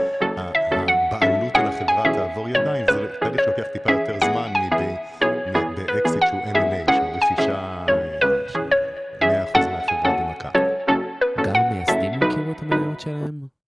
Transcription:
Already playing: synth pluck C#5
0.21 double bass F#1, synth stab F#3 C#4 A4
0.55 synth pluck E5
0.71 double bass F#1, synth stab F#3 C#4 A4
0.88 synth pluck F#5
1.21 double bass G#1, synth stab F#3 C#4 A4, synth pluck E5
1.54 double bass C#2, synth stab E3 C#4 G#4, synth pluck F#5
1.88 synth pluck G#5
2.04 double bass B1, synth stab E3 C#4 G#4, synth pluck E5
2.55 double bass G#1, synth pluck C#5
2.88 double bass C#2, synth pluck B4
3.21 synth stab E3 C#4 G#4
3.38 synth pluck C#5
3.88 synth stab E3 C#4 G#4, synth pluck E5
4.21 double bass E2, synth stab E3 B3 G#4, synth pluck F#5
4.55 synth pluck G#5
4.71 double bass E2, synth stab E3 B3 G#4, synth pluck E5
5.21 double bass B1, synth stab E3 B3 G#4, synth pluck C#5
5.54 double bass E2, synth stab E3 B3 G#4
5.88 synth pluck B4
6.04 double bass E2, synth stab E3 B3 G#4
6.21 synth pluck F#5
6.54 double bass G#1, synth stab E3 B3 G#4, synth pluck E5
6.88 double bass C#2, synth stab E3 C#4 G#4, synth pluck F#5
7.21 synth pluck G#5
7.38 double bass A1, synth stab E3 C#4 G#4, synth pluck E5
7.88 double bass G#1, synth pluck C#5
8.21 double bass C#2, synth pluck B4
8.54 synth stab E3 C#4 G#4
8.71 synth pluck C#5
9.21 synth stab E3 C#4 G#4, synth pluck E5
9.54 double bass F#1, synth stab F#3 C#4 A4, synth pluck F#5
9.88 synth pluck G#5
10.04 double bass F#1, synth stab F#3 C#4 A4, synth pluck F#5
10.54 double bass C#2, synth stab F#3 C#4 A4, synth pluck C#5
10.88 double bass F#1, synth stab F#3 C#4 A4
11.21 synth pluck B4
11.38 double bass F#1, synth stab F#3 C#4 A4
11.55 synth pluck F#5
11.88 double bass F#1, synth stab F#3 C#4 A4, synth pluck E5
12.21 double bass B1, synth stab F#3 D#4 B4
12.71 double bass G#1, synth stab F#3 D#4 B4
13.21 double bass F#1

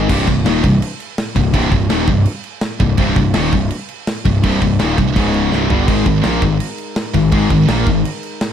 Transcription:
0.09 picked electric bass C1, distorted electric guitar C2 G2 C3, kick, crash
0.27 picked electric bass C1, distorted electric guitar C2 G2, kick, crash
0.45 picked electric bass D#1, distorted electric guitar D#2 A#2 D#3, snare, crash
0.64 picked electric bass C1, distorted electric guitar C2 G2, kick, crash
0.82 crash
1.00 crash
1.18 snare, crash
1.35 picked electric bass C1, distorted electric guitar C2 G2, kick, crash
1.53 picked electric bass C1, distorted electric guitar C2 G2 C3, kick, crash
1.71 picked electric bass C1, distorted electric guitar C2 G2, kick, crash
1.89 picked electric bass D#1, distorted electric guitar D#2 A#2 D#3, snare, crash
2.07 picked electric bass C1, distorted electric guitar C2 G2, kick, crash
2.26 crash
2.44 crash
2.61 snare, crash
2.80 picked electric bass C1, distorted electric guitar C2 G2, kick, crash
2.98 picked electric bass C1, distorted electric guitar C2 G2 C3, kick, crash
3.16 picked electric bass C1, distorted electric guitar C2 G2, kick, crash
3.34 picked electric bass D#1, distorted electric guitar D#2 A#2 D#3, snare, crash
3.52 picked electric bass C1, distorted electric guitar C2 G2, kick, crash
3.71 crash
3.89 crash
4.07 snare, crash
4.25 picked electric bass C1, distorted electric guitar C2 G2, kick, crash
4.43 picked electric bass C1, distorted electric guitar C2 G2 C3, kick, crash
4.62 picked electric bass C1, distorted electric guitar C2 G2, kick, crash
4.79 picked electric bass D#1, distorted electric guitar D#2 A#2 D#3, snare, crash
4.98 picked electric bass C1, distorted electric guitar C2 G2, kick, crash
5.16 picked electric bass C#1, distorted electric guitar C#2 G#2 C#3, kick, crash
5.34 crash
5.52 picked electric bass C1, distorted electric guitar C2 G2 C3, snare
5.70 picked electric bass G1, distorted electric guitar G2 D3 G3, floor tom
5.88 picked electric bass G#1, distorted electric guitar G#2 D#3 G#3, pipe organ G#3 D#4 A#4, kick, crash
6.06 picked electric bass G#1, distorted electric guitar G#2 D#3, kick, crash
6.24 picked electric bass A#1, distorted electric guitar A#2 F3 A#3, snare, crash
6.42 picked electric bass G#1, distorted electric guitar G#2 D#3, kick, crash
6.60 crash
6.78 crash
6.96 snare, crash
7.14 picked electric bass G#1, distorted electric guitar G#2 D#3, kick, crash
7.32 picked electric bass G#1, distorted electric guitar G#2 D#3 G#3, kick, crash
7.50 picked electric bass G#1, distorted electric guitar G#2 D#3, kick, crash
7.68 picked electric bass A#1, distorted electric guitar A#2 F3 A#3, snare, crash
7.87 picked electric bass G#1, distorted electric guitar G#2 D#3, kick, crash
8.05 crash
8.23 crash
8.41 snare, crash

